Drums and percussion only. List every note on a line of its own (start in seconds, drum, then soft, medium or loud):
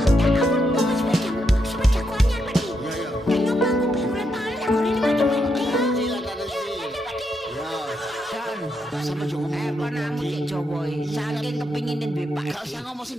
0.07 kick medium
0.07 closed hi-hat medium
0.43 closed hi-hat medium
0.78 closed hi-hat medium
1.14 snare medium
1.14 closed hi-hat medium
1.49 kick medium
1.49 closed hi-hat soft
1.84 kick medium
1.84 closed hi-hat medium
2.20 kick medium
2.20 closed hi-hat medium
2.55 snare medium
2.55 closed hi-hat medium
2.91 closed hi-hat medium